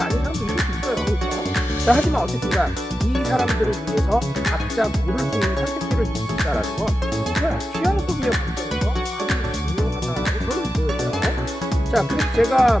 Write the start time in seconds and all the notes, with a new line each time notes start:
0.00 C#4 E4 G#4 A4 C#5, closed hi-hat, high conga, shaker
0.10 D2 D4 F#4 A4 C#5 D5 F#5 C#6 D6, kick, closed hi-hat, tambourine, shaker
0.25 closed hi-hat, tambourine, shaker
0.34 D1, open hi-hat, tambourine, high conga, shaker
0.49 D2 D4 F#4 A4 C#5 D5, clap, closed hi-hat, tambourine, shaker
0.59 kick, clap, closed hi-hat, tambourine, shaker
0.73 A1, closed hi-hat, tambourine, high conga, shaker
0.83 D4 F#4 A4 C#5 D5, open hi-hat, tambourine, shaker
0.97 D2 B4, closed hi-hat, tambourine, shaker
1.07 kick, closed hi-hat, tambourine, reverse cymbal, shaker
1.21 D4 F#4 A4 C#5 D5, closed hi-hat, high conga, shaker
1.31 D4 F#4 A4 C#5 D5, open hi-hat, tambourine, shaker
1.45 F#2, closed hi-hat, tambourine, shaker
1.55 D4 F#4 A4 C#5 D5, kick, clap, closed hi-hat, tambourine, high conga, shaker
1.70 D2 D4 F#4 A4 C#5 D5, tambourine, shaker
1.80 open hi-hat, tambourine, shaker
1.94 D4 F#4 A4 C#5 D5, closed hi-hat, tambourine, high conga, shaker
2.04 B1 D4 F#4 A4 B4 D5 A5, kick, closed hi-hat, tambourine, shaker
2.18 closed hi-hat, shaker
2.27 B2, open hi-hat, tambourine, high conga, shaker
2.42 B1 D4 F#4 A4 B4 D5, closed hi-hat, tambourine, shaker
2.52 kick, clap, closed hi-hat, tambourine, shaker
2.66 F#2, tambourine, high conga, shaker
2.76 D4 F#4 A4 B4 D5, open hi-hat, tambourine, shaker
2.91 B1, closed hi-hat, tambourine, shaker
3.00 kick, closed hi-hat, tambourine, shaker
3.15 D4 F#4 A4 B4 D5, high conga
3.25 B2 D4 F#4 A4 B4 D5, open hi-hat, tambourine, shaker
3.39 F#2 A4, closed hi-hat, tambourine, shaker
3.49 D4 F#4 A4 B4 E5, kick, clap, closed hi-hat, tambourine, high conga, shaker
3.63 B2 C#4 E4 G#4 B4 C#5, shaker
3.73 E5 C#6, open hi-hat, tambourine, shaker
3.87 C#4 E4 G#4 B4 C#5, closed hi-hat, tambourine, high conga, shaker
3.97 C#2 C#4 E4 G#4 B4 C#5, kick, closed hi-hat, tambourine, shaker
4.11 closed hi-hat, tambourine, shaker
4.21 C#3, open hi-hat, tambourine, high conga, shaker
4.36 C#2 C#4 E4 G#4 B4 C#5, clap, closed hi-hat, tambourine, shaker
4.46 G#4, kick, clap, closed hi-hat, tambourine, shaker
4.60 G#2 G#4, tambourine, high conga, shaker
4.70 C#4 E4 G#4 B4 C#5, open hi-hat, tambourine, shaker
4.84 C#2, closed hi-hat, tambourine, shaker
4.94 kick, closed hi-hat, tambourine, shaker
5.08 C#4 E4 G#4 B4 C#5, high conga
5.18 C#3 C#4 E4 G#4 B4 C#5, open hi-hat, tambourine, shaker
5.32 G#2 C#5, closed hi-hat, tambourine, shaker
5.42 C#4 E4 G#4 B4 E5, kick, clap, closed hi-hat, tambourine, high conga, shaker
5.57 C#3 C#4 E4 G#4 A4 C#5, tambourine, shaker
5.66 A4 G#5, open hi-hat, tambourine, shaker
5.80 C#4 E4 G#4 A4 C#5, closed hi-hat, tambourine, high conga, shaker
5.91 A1 C#4 E4 G#4 A4 C#5, kick, closed hi-hat, tambourine, shaker
6.05 closed hi-hat, shaker
6.15 A2, open hi-hat, tambourine, high conga, shaker
6.29 A1 C#4 E4 G#4 A4 C#5, closed hi-hat, tambourine, shaker
6.39 kick, clap, closed hi-hat, tambourine, shaker
6.53 E2, tambourine, high conga, shaker
6.63 C#4 E4 G#4 A4 C#5, open hi-hat, tambourine, shaker
6.78 A1, closed hi-hat, tambourine, shaker
6.87 kick, closed hi-hat, tambourine, shaker
7.02 C#4 E4 G#4 A4 C#5, high conga
7.12 A2 C#4 E4 G#4 A4 C#5, open hi-hat, tambourine, shaker
7.26 E2 A4, closed hi-hat, tambourine, shaker
7.36 C#4 E4 G#4 A4 E5, kick, clap, closed hi-hat, tambourine, high conga, shaker
7.50 A2 C#4 E4 G#4 A4 C#5, shaker
7.60 open hi-hat, tambourine, shaker
7.74 C#4 E4 G#4 A4 C#5, closed hi-hat, tambourine, high conga, shaker
7.84 D2 D4 F#4 A4 C#5 D5 F#5 C#6 D6, kick, closed hi-hat, tambourine, shaker
7.99 closed hi-hat, tambourine, shaker
8.08 D1, open hi-hat, tambourine, high conga, shaker
8.22 D2 D4 F#4 A4 C#5 D5, clap, closed hi-hat, tambourine, shaker
8.33 kick, clap, closed hi-hat, tambourine, shaker
8.46 A1, tambourine, high conga, shaker
8.57 D4 F#4 A4 C#5 D5, open hi-hat, tambourine, shaker
8.71 D2 B4, closed hi-hat, tambourine, shaker
8.81 kick, closed hi-hat, tambourine, shaker
8.95 D4 F#4 A4 C#5 D5, high conga, shaker
9.06 open hi-hat, tambourine, shaker
9.20 D4 F#4 A4 C#5 D5, closed hi-hat, tambourine, shaker
9.29 kick, clap, closed hi-hat, tambourine, high conga, shaker
9.44 D1 D4 F#4 A4 C#5 D5, tambourine, shaker
9.54 D2, open hi-hat, tambourine, shaker
9.68 closed hi-hat, tambourine, high conga, shaker
9.78 B1 D4 F#4 A4 B4 D5 A5, kick, closed hi-hat, tambourine, shaker
9.92 closed hi-hat, shaker
10.02 B2, open hi-hat, tambourine, high conga, shaker
10.16 B1 D4 F#4 A4 B4 D5, closed hi-hat, tambourine, shaker
10.26 kick, clap, closed hi-hat, tambourine, shaker
10.40 F#2, tambourine, high conga, shaker
10.51 D4 F#4 A4 B4 D5, open hi-hat, tambourine, shaker
10.65 B1, closed hi-hat, tambourine, shaker
10.75 kick, closed hi-hat, tambourine, shaker
10.89 D4 F#4 A4 B4 D5, high conga
10.99 B2 D4 F#4 A4 B4 D5, open hi-hat, tambourine, shaker
11.13 F#2 A4, closed hi-hat, tambourine, shaker
11.23 D4 F#4 A4 B4 E5, kick, clap, closed hi-hat, tambourine, high conga, shaker
11.37 B2 C#4 E4 G#4 B4 C#5, shaker
11.47 E5 C#6, open hi-hat, tambourine, shaker
11.61 C#4 E4 G#4 B4 C#5, closed hi-hat, tambourine, high conga, shaker
11.71 C#2 C#4 E4 G#4 B4 C#5, kick, closed hi-hat, tambourine, shaker
11.86 closed hi-hat, tambourine, shaker
11.95 C#3, open hi-hat, tambourine, high conga, shaker
12.09 C#2 C#4 E4 G#4 B4 C#5, clap, closed hi-hat, tambourine, shaker
12.20 G#4, kick, clap, closed hi-hat, tambourine, shaker
12.34 G#2 G#4, tambourine, high conga, shaker
12.44 C#4 E4 G#4 B4 C#5, open hi-hat, tambourine, shaker
12.58 C#2, closed hi-hat, tambourine, shaker
12.68 kick, closed hi-hat, tambourine, shaker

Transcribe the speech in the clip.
아닌 사람도 있을 수 있어요. 그렇죠? 자, 하지만 어쨌든간 이 사람들을 위해서 각자 고를 수 있는 선택지를 줄수 있다라는 건 네, 취향 소비의 관점에서 아주 중요하다라고 저는 보여져요. 자, 그래서 제가